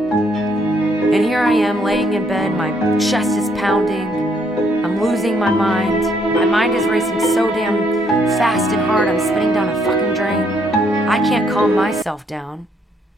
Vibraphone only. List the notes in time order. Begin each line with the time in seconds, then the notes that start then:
0.12 G#4
0.35 D#5
0.58 G#5
0.80 B4
1.02 G#4
1.25 D#5
1.47 B4
1.69 B4
1.92 G#4
2.37 G#5
2.58 B4
2.81 G#4
3.02 D#5
3.25 G#5
3.47 B4
3.69 G#4
3.91 D#5
4.13 B4
4.35 B4
4.57 G#4
5.02 G#5
5.25 B4
5.46 E4
5.69 B4
5.91 E5
6.13 G#4
6.35 E4
6.57 B4
6.79 G#4
7.01 G#4
7.23 E4
7.66 E5
7.88 G#4
8.09 B4
8.32 F#5
8.54 B5
8.75 D#5
8.97 B4
9.19 F#5
9.40 D#5
9.63 D#5
9.84 B4
10.29 B5
10.50 D#5
10.73 G#4
10.94 D#5
11.15 G#5
11.36 B4
11.59 G#4
11.81 D#5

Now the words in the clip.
And here I am laying in bed, my chest is pounding. I'm losing my mind. My mind is racing so damn fast and hard, I'm spinning down a fucking drain. I can't calm myself down.